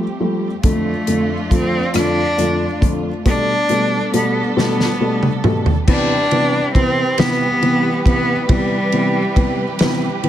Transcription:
Already playing: string section F3 G3 A3 C4 G4
0.20 felt piano F3 G3 A3
0.63 string section F2 D4 F4, felt piano F2 D3 F3 A3, cello A3, kick, closed hi-hat
1.07 felt piano F2 D3 F3 A3, closed hi-hat
1.50 felt piano F2 D3 F3 A3, cello C4, kick, closed hi-hat
1.94 felt piano F2 D3 F3 A3, cello D4, cross-stick, closed hi-hat
2.38 felt piano F2 D3 F3 A3, closed hi-hat
2.81 felt piano F2 D3 F3 A3, kick, closed hi-hat
3.25 felt piano B2 G3 A3, string section G3 B3 D4 A4, cello D4, kick, closed hi-hat
3.69 felt piano B2 G3 A3, closed hi-hat
4.13 felt piano B2 G3 A3, cello B3, closed hi-hat
4.56 felt piano B2 G3 A3, cello B3, snare
4.80 snare
5.00 felt piano B2 G3 A3
5.23 mid tom
5.44 felt piano B2 G3 A3, mid tom
5.66 floor tom
5.87 felt piano C3 E3 B3, string section C3 E3 G3 G4 B4, cello D4, kick, crash
6.31 felt piano C3 E3 B3, ride
6.75 felt piano C3 E3 B3, cello C4, kick, ride
7.18 felt piano C3 E3 B3, cello B3, snare, ride
7.61 felt piano C3 E3 B3, ride
8.05 felt piano C3 E3 B3, cello B3, kick, ride
8.49 felt piano C3 E3 B3, cello G3, kick, ride
8.92 felt piano C3 E3 B3, ride
9.36 felt piano C3 E3 B3, kick, ride
9.79 felt piano C3 E3 B3, snare, ride
10.23 felt piano E3 B3, ride

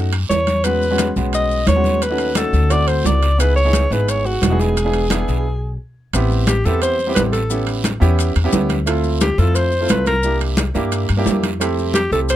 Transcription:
Already playing: upright bass F#2, grand piano F#4
0.12 high conga, high timbale, maracas
0.30 upright bass E2, alto saxophone C#5, high conga, low timbale, short guiro, maracas
0.47 high conga, high timbale, short guiro, maracas
0.64 grand piano G#3 B3 C#4 F#4, alto saxophone B4, high conga, high timbale, long guiro, maracas
0.82 high conga, maracas
0.91 grand piano G#3 B3 C#4 F#4
0.98 high conga, high timbale, low timbale, short guiro, maracas
1.16 upright bass B1, grand piano G#3 B3 C#4 F#4, short guiro, maracas
1.33 alto saxophone D#5, high conga, high timbale, long guiro, maracas
1.50 high conga, maracas
1.67 upright bass D#2, alto saxophone C#5, high conga, high timbale, low timbale, short guiro, maracas
1.76 grand piano G#3 B3 C#4 F#4
1.84 high conga, short guiro, maracas
2.02 alto saxophone B4, high conga, high timbale, long guiro, maracas
2.10 grand piano A3 C#4 D#4 F#4
2.18 high conga, high timbale, maracas
2.35 grand piano A3 C#4 D#4 F#4, alto saxophone A4, high conga, high timbale, low timbale, short guiro, maracas
2.53 upright bass D2, high conga, short guiro, maracas
2.70 grand piano A3 C4 E4 F#4, alto saxophone D5, high conga, high timbale, long guiro, maracas
2.87 alto saxophone C5, high conga, high timbale, maracas
3.05 upright bass C#2, alto saxophone D5, high conga, low timbale, short guiro, maracas
3.23 high timbale, short guiro, maracas
3.38 grand piano B3 D#4 E4 G#4, alto saxophone B4, high conga, high timbale, long guiro, maracas
3.56 alto saxophone C#5, high conga, maracas
3.65 grand piano B3 D#4 E4 G#4
3.73 high conga, high timbale, low timbale, short guiro, maracas
3.91 upright bass G#1, grand piano B3 D#4 E4 G#4, alto saxophone B4, short guiro, maracas
4.08 alto saxophone C#5, high conga, high timbale, long guiro, maracas
4.25 alto saxophone F#4, high conga, maracas
4.42 upright bass E1, high conga, high timbale, low timbale, short guiro, maracas
4.50 grand piano B3 D#4 E4 G#4
4.60 alto saxophone G#4, short guiro, maracas
4.76 high conga, high timbale, long guiro, maracas
4.84 grand piano B3 D4 E4 G#4
4.93 high conga, high timbale, maracas
5.10 grand piano B3 D4 E4 G#4, high conga, high timbale, low timbale, short guiro, maracas
5.28 upright bass B1, high conga, short guiro, maracas
6.13 upright bass A1, grand piano B3 C4 E4 G4, high conga, high timbale, long guiro, maracas
6.31 high conga, maracas
6.47 alto saxophone G4, high conga, high timbale, low timbale, short guiro, maracas
6.64 upright bass E2, grand piano B3 C4 E4 G4, alto saxophone A4, high conga, short guiro, maracas
6.81 alto saxophone C5, high conga, high timbale, long guiro, maracas
6.99 high conga, maracas
7.07 grand piano B3 C4 E4 G4
7.15 upright bass A1, alto saxophone B4, high conga, high timbale, low timbale, short guiro, maracas
7.33 alto saxophone A4, high timbale, short guiro, maracas
7.50 grand piano B3 C#4 E4 G4, high conga, long guiro, maracas
7.67 high conga, high timbale, maracas
7.84 high conga, high timbale, low timbale, short guiro, maracas
8.00 upright bass E2, grand piano B3 C#4 E4 G4, high conga, short guiro, maracas
8.18 high conga, high timbale, long guiro, maracas
8.35 upright bass E2, high conga, high timbale, maracas
8.44 grand piano B3 C#4 E4 G4
8.52 upright bass D2, high conga, low timbale, short guiro, maracas
8.69 high conga, high timbale, short guiro, maracas
8.86 grand piano A3 C4 E4 F4, high conga, high timbale, long guiro, maracas
9.04 high conga, maracas
9.21 alto saxophone G4, high conga, high timbale, low timbale, short guiro, maracas
9.38 upright bass F2, grand piano A3 C4 E4 F4, alto saxophone A4, high conga, short guiro, maracas
9.55 alto saxophone C5, high conga, high timbale, long guiro, maracas
9.72 high conga, maracas
9.81 grand piano A3 C4 E4 F4
9.89 upright bass C2, alto saxophone B4, high conga, high timbale, low timbale, short guiro, maracas
10.06 alto saxophone A#4, high conga, high timbale, short guiro, maracas
10.23 grand piano A#3 D4 E4 G4, long guiro, maracas
10.41 high conga, high timbale, maracas
10.57 high conga, high timbale, low timbale, short guiro, maracas
10.74 upright bass G2, grand piano A#3 D4 E4 G4, high conga, short guiro, maracas
10.92 high conga, high timbale, long guiro, maracas
11.09 upright bass G2, high conga, high timbale, maracas
11.17 grand piano A#3 D4 E4 G4
11.26 high conga, low timbale, short guiro, maracas
11.43 high conga, high timbale, short guiro, maracas
11.60 grand piano A3 C4 E4 G4, high conga, high timbale, long guiro, maracas
11.78 high conga, maracas
11.94 alto saxophone G4, high conga, high timbale, low timbale, short guiro, maracas
12.11 upright bass C2, grand piano A3 C4 E4 G4, alto saxophone A4, high conga, short guiro, maracas
12.29 alto saxophone C5, high conga, high timbale, long guiro, maracas

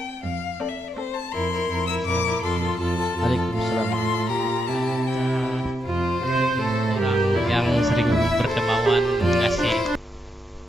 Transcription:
Already playing: viola C4, violin A#4 G5
0.23 cello F2, violin F5
0.59 viola C4, violin A4 D5
0.69 violin E5
0.88 violin D5
0.95 viola C4, violin A4 C5
1.14 violin A5
1.32 cello F2, viola E4, violin A#4 C6
1.52 viola E4, violin A#4
1.69 cello F2, viola E4, violin A#4
1.87 viola E4, violin A#4 E6
2.05 cello F2, viola E4, violin A#4 D6
2.23 viola E4, violin A#4
2.42 cello F2, viola F4, violin A4 C6
2.61 viola F4, violin A4
2.79 cello F2, viola F4, violin A4 A5
2.98 viola F4, violin A4
3.16 cello F2, viola F4, violin A4
3.35 viola F4, violin A4
3.54 cello A2, viola F4, violin A4 F5
3.91 viola F4, violin A4 C6
4.29 cello A#2, viola F4, violin G4 A#5
4.67 cello C3, viola E4, violin G4 A5
5.07 viola E4, violin G4 G5
5.85 cello F2, violin F4 C5, viola F4
6.23 cello C3, violin C5, viola C5
6.60 cello A2, violin A4, viola A4
6.97 cello G2, violin G4 A#4, viola G4
7.36 cello E2, viola E4, violin E4 D5
7.44 cello F2, violin F4, viola F4
7.63 cello E2, violin E4, viola E4
7.73 cello D2, violin D4, viola D4
8.10 cello E2, viola E4, violin E5
8.46 viola A4, violin C5 A#5
8.85 viola G4, violin A#5
9.21 cello F2, viola F4, violin D5
9.58 viola D4, violin C5 A5
9.68 viola E4
9.87 viola D4

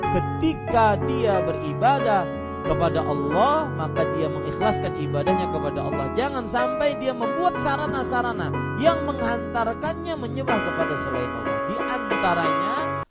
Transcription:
Already playing: tonewheel organ A3
0.03 upright bass F#1, tonewheel organ C#3 F#4, grand piano G#4 G#5
0.53 upright bass G#1
0.67 upright bass F#1, grand piano E4 E5
1.01 grand piano F#3 A3 C#4
1.34 grand piano D#4 D#5
1.67 upright bass C#2
1.99 grand piano C#4 C#5
2.33 upright bass E1
2.64 upright bass F#1, tonewheel organ E3, grand piano F#3 A3 C#4 C#5
3.15 upright bass E1
3.31 grand piano B3 B4
3.64 upright bass F#1
3.96 grand piano F#3 A3 C#4 C#5
4.61 upright bass F#1, grand piano F#4 F#5
4.93 upright bass F#1
5.26 upright bass E1, grand piano F#3 G#3 C#4 G#4 G#5, tonewheel organ G#3
5.75 upright bass F#1
5.91 upright bass E1, grand piano E4 E5
6.58 grand piano D#4 D#5
6.89 upright bass B1
7.22 grand piano C#4 C#5
7.54 upright bass F#1, grand piano B3 B4
7.86 upright bass E1, grand piano F#3 G#3 C#4
8.36 upright bass F#1
8.53 grand piano B3 B4
8.85 upright bass E1, grand piano C#4 C#5
9.19 grand piano C#4 C#5
9.83 upright bass E1
10.17 upright bass F#1
10.48 upright bass E1, grand piano B2 C#4 E4 G#4 B4
10.80 grand piano C#4 E4 G#4 B4
10.97 upright bass E1
11.13 grand piano C#4 E4 G#4 B4
11.45 upright bass B1, grand piano C#4 E4 G#4 C#5
11.79 grand piano C#4 E4 G#4 B4
12.10 upright bass G#1, grand piano C#4 E4 G#4 B4
12.43 grand piano C#4 E4 G#4 C#5
12.77 upright bass F#1, grand piano C#4 E4 G#4 C#5

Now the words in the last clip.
ketika dia beribadah kepada Allah, maka dia mengikhlaskan ibadahnya kepada Allah. Jangan sampai dia membuat sarana-sarana yang menghantarkannya menyembah kepada selain Allah. Di antaranya